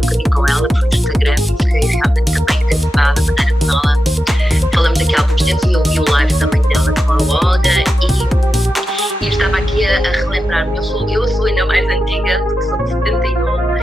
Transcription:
0.03 fm bass A#1, supersaw synth F4, open hi-hat
0.14 supersaw synth A#4, closed hi-hat
0.25 supersaw synth F4, kick, closed hi-hat
0.36 supersaw synth F4, closed hi-hat
0.47 fm bass A#1, supersaw synth G#4, open hi-hat
0.59 supersaw synth F4, closed hi-hat
0.70 supersaw synth F4, kick, closed hi-hat
0.81 supersaw synth C5, closed hi-hat
0.92 fm bass A#1, supersaw synth F4, kick, open hi-hat
1.04 supersaw synth A#4, closed hi-hat
1.15 supersaw synth F4, kick, closed hi-hat
1.26 supersaw synth F4, closed hi-hat
1.37 fm bass G#1, supersaw synth G#4, open hi-hat
1.48 supersaw synth F4, closed hi-hat
1.60 supersaw synth F4, kick, closed hi-hat
1.71 supersaw synth F4, closed hi-hat
1.82 fm bass A#1, supersaw synth G4, open hi-hat
1.93 supersaw synth F4, closed hi-hat
2.04 supersaw synth F5, kick, closed hi-hat
2.15 supersaw synth A#4, closed hi-hat
2.27 fm bass D#2, supersaw synth F5, open hi-hat
2.38 supersaw synth A#4, closed hi-hat
2.49 supersaw synth D#5, kick, clap, closed hi-hat
2.60 supersaw synth A#4, closed hi-hat
2.71 fm bass D#2, supersaw synth D#5, open hi-hat
2.83 supersaw synth A#4, closed hi-hat
2.94 supersaw synth A#4, kick, closed hi-hat
3.05 supersaw synth C#5, closed hi-hat
3.16 fm bass D#2, supersaw synth A#4, kick, open hi-hat
3.27 supersaw synth A#4
3.39 supersaw synth F5, kick, clap, closed hi-hat
3.50 supersaw synth A#4, closed hi-hat
3.61 fm bass D#2, supersaw synth A#4, open hi-hat
3.72 supersaw synth C#5, closed hi-hat
3.83 supersaw synth A#4, kick, closed hi-hat
3.95 supersaw synth A#4, closed hi-hat
4.06 fm bass D#2, supersaw synth C5, open hi-hat
4.17 supersaw synth A#4, closed hi-hat
4.28 supersaw synth A#4, kick, clap, closed hi-hat
4.39 supersaw synth D#5, closed hi-hat
4.51 fm bass D#2, supersaw synth A#4, kick, open hi-hat
4.62 supersaw synth C5, closed hi-hat
4.73 supersaw synth A#4, kick, closed hi-hat
4.84 supersaw synth A#4, closed hi-hat
4.95 fm bass D#2, supersaw synth F5, open hi-hat
5.07 supersaw synth A#4, closed hi-hat
5.18 supersaw synth A#4, kick, clap, closed hi-hat
5.29 supersaw synth A#4, clap, closed hi-hat
5.40 fm bass D#2, supersaw synth C#5, open hi-hat
5.51 supersaw synth A#4, closed hi-hat
5.63 supersaw synth D#5, kick, closed hi-hat
5.74 supersaw synth D#4, closed hi-hat
5.85 fm bass D#2, supersaw synth D#5, open hi-hat
5.96 supersaw synth D#4, closed hi-hat
6.07 supersaw synth C#5, kick, clap, closed hi-hat
6.19 supersaw synth D#4, closed hi-hat
6.30 fm bass D#2, supersaw synth C#5, open hi-hat
6.41 supersaw synth D#4, closed hi-hat
6.52 supersaw synth D#4, kick, closed hi-hat
6.63 supersaw synth C5, closed hi-hat
6.75 fm bass D#2, supersaw synth D#4, kick, open hi-hat
6.86 supersaw synth D#4, closed hi-hat
6.97 supersaw synth D#5, kick, clap, closed hi-hat
7.08 supersaw synth D#4, closed hi-hat
7.19 fm bass D#2, supersaw synth D#4, open hi-hat
7.31 supersaw synth C5, closed hi-hat
7.42 supersaw synth G4, kick, closed hi-hat
7.53 supersaw synth G4, closed hi-hat
7.64 fm bass C2, supersaw synth A#4, open hi-hat
7.75 supersaw synth G4, closed hi-hat
7.86 supersaw synth G4, kick, clap, closed hi-hat
7.98 supersaw synth C#5, closed hi-hat
8.09 fm bass C2, supersaw synth G4, kick, open hi-hat
8.20 supersaw synth A#4, closed hi-hat
8.31 supersaw synth G4, kick, closed hi-hat
8.42 supersaw synth G4, closed hi-hat
8.54 fm bass A#1, supersaw synth G4, open hi-hat
8.65 supersaw synth G4, closed hi-hat
8.76 supersaw synth G4, clap, closed hi-hat
8.87 supersaw synth G4, clap, closed hi-hat
8.98 supersaw synth G#4, open hi-hat
9.10 supersaw synth G4, closed hi-hat
9.21 fm bass G#1, supersaw synth C3 D#3 G#3 D#4 G#4 D#5, soft synth lead G#4, impact
9.32 supersaw synth G#4
9.43 supersaw synth D#5
9.55 supersaw synth G#4
9.66 supersaw synth C#5
9.77 supersaw synth G#4
9.88 soft synth lead C5, supersaw synth C5
9.99 supersaw synth G#4
10.10 supersaw synth G#4
10.22 supersaw synth C5
10.33 supersaw synth G#4
10.44 supersaw synth G#4
10.55 supersaw synth D#5
10.67 supersaw synth G#4
10.78 supersaw synth G#4
10.89 supersaw synth C5
11.00 fm bass G#1, supersaw synth G#4, soft synth lead A#4
11.11 supersaw synth G#4
11.22 supersaw synth A#4
11.33 supersaw synth G#4
11.45 supersaw synth G#4
11.56 supersaw synth C#5
11.67 supersaw synth G#4
11.78 supersaw synth A#4
11.89 supersaw synth G#4
12.01 supersaw synth G#4
12.12 supersaw synth D#5
12.23 supersaw synth G#4
12.34 supersaw synth G#4
12.45 supersaw synth G#4
12.57 supersaw synth C5
12.68 supersaw synth G#4
12.79 fm bass A#1, supersaw synth C#3 F3 A#3 C4 F4 C#5, soft synth lead C5
12.90 supersaw synth F4
13.01 supersaw synth C#5
13.13 supersaw synth F4
13.24 supersaw synth C5
13.35 supersaw synth F4
13.46 supersaw synth C5, soft synth lead D#5
13.57 supersaw synth F4
13.69 supersaw synth F4

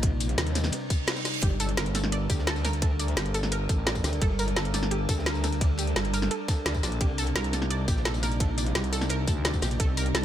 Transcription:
Already playing: wobble bass A#1, synth drone C3 G3 D4 D#4
0.02 kick, closed hi-hat, ride
0.20 closed hi-hat, ride, tambourine
0.29 closed hi-hat
0.38 wobble bass D#2, snare, closed hi-hat, ride
0.47 closed hi-hat
0.55 snare, closed hi-hat, ride, tambourine
0.64 snare, ride, tambourine
0.72 snare, closed hi-hat, ride, reverse cymbal
0.90 kick, closed hi-hat, ride, tambourine
1.07 snare, closed hi-hat, ride
1.11 snare, ride
1.16 snare, ride, tambourine
1.25 snare, closed hi-hat, ride, tambourine
1.34 closed hi-hat
1.42 wobble bass G1, synth drone G3 D4 A4 A#4, synth arpeggio sound G4, kick, closed hi-hat, ride
1.60 synth arpeggio sound A4, closed hi-hat, ride, tambourine
1.69 closed hi-hat
1.77 fm bass G1, synth arpeggio sound A#4, snare, closed hi-hat, ride
1.86 closed hi-hat
1.94 synth arpeggio sound A4, snare, closed hi-hat, ride, tambourine
2.04 snare
2.12 synth arpeggio sound D5, closed hi-hat, ride
2.29 wobble bass D2, synth arpeggio sound G4, kick, closed hi-hat, ride, tambourine
2.38 snare
2.47 synth arpeggio sound A4, snare, closed hi-hat, ride
2.56 snare, tambourine
2.65 synth arpeggio sound A#4, snare, closed hi-hat, ride, tambourine
2.73 snare, closed hi-hat
2.82 synth arpeggio sound A4, kick, closed hi-hat, ride
2.99 synth arpeggio sound D5, closed hi-hat, ride, tambourine
3.08 closed hi-hat
3.17 fm bass G1, synth arpeggio sound G4, snare, closed hi-hat, ride
3.26 closed hi-hat
3.34 synth arpeggio sound A4, closed hi-hat, ride, tambourine
3.43 snare, tambourine
3.52 synth arpeggio sound A#4, closed hi-hat, ride
3.69 fm bass A1, synth arpeggio sound A4, kick, closed hi-hat, ride, tambourine
3.86 synth arpeggio sound D5, snare, closed hi-hat, ride
3.95 kick, tambourine
4.04 wobble bass D2, synth arpeggio sound G4, snare, closed hi-hat, ride, tambourine
4.13 snare, closed hi-hat
4.22 wobble bass G1, synth arpeggio sound A4, kick, closed hi-hat, ride
4.39 synth arpeggio sound A#4, closed hi-hat, ride, tambourine
4.48 closed hi-hat
4.56 fm bass G1, synth arpeggio sound A4, snare, closed hi-hat, ride
4.65 closed hi-hat
4.74 synth arpeggio sound D5, snare, closed hi-hat, ride, tambourine
4.83 snare
4.91 synth arpeggio sound G4, closed hi-hat, ride
5.09 wobble bass D2, synth arpeggio sound A4, kick, closed hi-hat, ride, tambourine
5.18 snare
5.26 synth arpeggio sound A#4, snare, closed hi-hat, ride
5.35 snare, tambourine
5.44 synth arpeggio sound A4, snare, closed hi-hat, ride, tambourine
5.52 snare, closed hi-hat
5.61 synth arpeggio sound D5, kick, closed hi-hat, ride
5.77 synth arpeggio sound G4, closed hi-hat, ride, tambourine
5.87 closed hi-hat
5.96 wobble bass G1, synth arpeggio sound A4, snare, closed hi-hat, ride
6.05 closed hi-hat
6.13 synth arpeggio sound A#4, closed hi-hat, ride, tambourine
6.22 snare
6.31 synth arpeggio sound A4, closed hi-hat, ride
6.48 synth arpeggio sound A4, kick, snare, closed hi-hat, ride, tambourine
6.66 wobble bass D2, synth arpeggio sound D5, snare, closed hi-hat, ride
6.75 kick, tambourine
6.83 fm bass A#1, synth arpeggio sound D5, snare, closed hi-hat, ride, tambourine
6.92 closed hi-hat
7.01 wobble bass C2, synth drone C3 D#4, synth arpeggio sound G4, kick, closed hi-hat, ride
7.18 synth arpeggio sound A4, closed hi-hat, ride, tambourine
7.27 closed hi-hat
7.36 fm bass C2, synth arpeggio sound A#4, snare, closed hi-hat, ride
7.44 closed hi-hat
7.53 synth arpeggio sound A4, snare, closed hi-hat, ride, tambourine
7.62 snare
7.70 synth arpeggio sound D5, closed hi-hat, ride
7.88 wobble bass A#1, synth arpeggio sound G4, kick, closed hi-hat, ride, tambourine
7.96 snare
8.05 synth arpeggio sound A4, snare, closed hi-hat, ride
8.13 snare, tambourine
8.23 synth arpeggio sound A#4, snare, closed hi-hat, ride, tambourine
8.31 snare, closed hi-hat
8.40 synth arpeggio sound A4, kick, closed hi-hat, ride
8.58 synth arpeggio sound D5, closed hi-hat, ride, tambourine
8.66 closed hi-hat
8.75 fm bass C2, synth arpeggio sound G4, snare, closed hi-hat, ride
8.84 closed hi-hat
8.92 synth arpeggio sound A4, closed hi-hat, ride, tambourine
9.01 snare, tambourine
9.09 synth arpeggio sound A#4, closed hi-hat, ride
9.27 fm bass D2, synth arpeggio sound A4, kick, closed hi-hat, ride, tambourine
9.45 synth arpeggio sound D5, snare, closed hi-hat, ride
9.54 kick, tambourine
9.62 wobble bass A#1, synth arpeggio sound G4, snare, closed hi-hat, ride, tambourine
9.71 snare, closed hi-hat
9.80 wobble bass C2, synth arpeggio sound A4, kick, closed hi-hat, ride
9.97 synth arpeggio sound A#4, closed hi-hat, ride, tambourine
10.06 closed hi-hat
10.15 fm bass C2, synth arpeggio sound A4, snare, closed hi-hat, ride

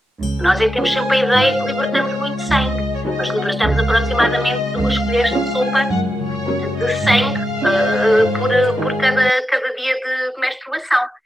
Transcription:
0.22 cello section C#2, harp C#3, triangle
0.52 harp G#3
0.80 viola section F3 C#4, harp F4, violin section G#4 C#5 G#5
1.09 harp C#4
1.25 violin section F#5
1.36 cello section G#2, harp C#3, violin section F5
1.65 harp G#3
1.81 violin section D#5
1.94 viola section F3 C#4, harp F4, violin section G#4 C#5
2.23 harp C#4
2.38 violin section F5
2.50 cello section C#2, harp C#3, violin section D#5
2.79 harp G#3
2.94 violin section C#5
3.07 viola section F#3 D#4, harp F#4, violin section G#4 C5 D#5
3.36 harp C4, violin section F#5
3.64 cello section C#2, harp C#3, violin section F5
3.93 harp G#3
4.21 viola section F#3 D#4, harp F#4, violin section G#4 C5 D#5
4.50 harp C4
4.78 cello section C#2, harp C#3, violin section F5
5.06 harp G#3
5.34 viola section F3 C#4, harp F4, violin section G#4 C#5
5.62 harp C#4, violin section G#5
5.90 cello section F#2, harp F#2, violin section F#5
6.19 harp C#3, violin section C#5
6.47 viola section F#3 C#4, harp F#4, violin section A#4 C#5
6.77 harp C#4, violin section D#5
7.05 cello section G#2, harp G#2, violin section F5
7.35 harp G#3
7.63 viola section F3 C#4, harp F4, violin section D#5
7.94 harp C#4
8.09 violin section C#5
8.21 cello section G#2, harp G#2, violin section C5
8.51 harp D#3
8.67 violin section A#4
8.80 viola section D#3 D#4, harp D#4, violin section G#4
9.10 harp C4
9.25 violin section C5

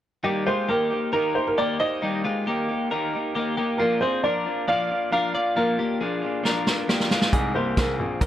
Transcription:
0.23 clean electric guitar D#3 G3 A#3 D#4 G4, upright piano G4
0.46 clean electric guitar G#3 A#3 D#4 F4 G4, upright piano C5
0.68 clean electric guitar D#3 A#3 D#4 G4, upright piano A#4
0.90 clean electric guitar A#3 D#4 G4
1.13 clean electric guitar D#3 A#3 D#4 G4 A#4, upright piano A#4
1.35 clean electric guitar A#3 D#4 G4, upright piano C5
1.47 upright piano A#4
1.58 clean electric guitar D#3 A#3 D#4 G4, upright piano D5
1.80 clean electric guitar A#3 D#4 G4 C5, upright piano D#5
2.03 clean electric guitar D#3 G3 A#3 D#4 G4
2.24 clean electric guitar G#3 A#3 D#4 F4 G4
2.46 clean electric guitar D#3 A#3 D#4 G4
2.69 clean electric guitar A#3 D#4 G4
2.91 clean electric guitar D#3 A#3 D#4 G4 A#4
3.13 clean electric guitar A#3 D#4 G4
3.35 clean electric guitar D#3 A#3 D#4 G4
3.40 clean electric guitar G4
3.58 clean electric guitar A#3 D#4 G4
3.78 clean electric guitar A#2 F3 A#3 D4, upright piano A#4
3.82 clean electric guitar F4
4.01 clean electric guitar C4 D4 F4 G#4, upright piano C5
4.05 clean electric guitar A#3
4.23 clean electric guitar F3 A#3 D4 F4 A#4, upright piano D5
4.46 clean electric guitar A#3 D4 F4
4.68 clean electric guitar A#2 F3 A#3 D4 F4 D5, upright piano F5
4.89 clean electric guitar A#3 D4 F4
5.11 clean electric guitar F3 A#3 D4 F4 A#4, upright piano F5
5.34 clean electric guitar A#3 D4 F4 D5
5.55 clean electric guitar A#2 F3 A#3 D4 F4, upright piano A#4
5.77 clean electric guitar A#3 D4 F4 G4
6.00 clean electric guitar F3 A#3 D4 F4 G#4
6.22 clean electric guitar A#3 D4 F4
6.43 clean electric guitar A#2 F3 A#3 D4 F4 A#4, snare
6.65 clean electric guitar A#3 D4 F4, snare
6.87 clean electric guitar F3 A#3 D4 F4 G4, snare
7.00 snare
7.10 clean electric guitar G#3 A#3 D4 F4, snare
7.22 snare
7.33 grand piano C2, clean electric guitar C3 D#3 G#3 A#3 C4 D#4 G#4, upright piano G#4, kick, closed hi-hat
7.55 grand piano C2, clean electric guitar C4 G4 G#4, upright piano C5
7.59 clean electric guitar A#3
7.77 grand piano C2, clean electric guitar D#3 A#3 C4 G#4, upright piano A#4, kick, snare, closed hi-hat
7.99 grand piano A#1, clean electric guitar A#3 C4 G#4
8.21 grand piano C2, clean electric guitar C3 D#3 A#3 D#4 C5, upright piano A#4, kick, closed hi-hat

